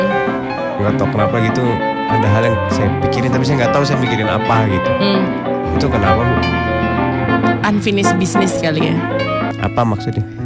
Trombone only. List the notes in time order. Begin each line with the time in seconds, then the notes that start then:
0.11 G4
0.27 E4
0.39 B3
0.43 C4
0.59 E4
0.73 C4
2.55 D4
2.70 E4
2.85 G4
3.01 G4
3.16 C4
4.99 D4
5.15 E4
5.45 G4
6.82 C4
6.97 D4
7.13 C4
7.29 F4
7.43 F4
8.04 F4
8.35 F4